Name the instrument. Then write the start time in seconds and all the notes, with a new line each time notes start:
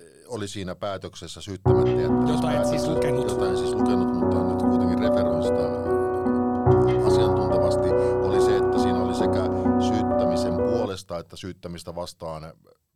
grand piano
1.66 B1
2.09 B3
2.54 D5
2.96 B4
3.37 F#4
3.79 B3
4.22 F#2
4.63 B3
5.04 D5
5.45 B4
5.86 F#4
6.25 B3
6.66 B1
7.07 F#2
7.50 D5
7.90 B4
8.34 F#4
8.76 B3
9.20 F#2
9.65 B3
10.11 D5
10.59 B4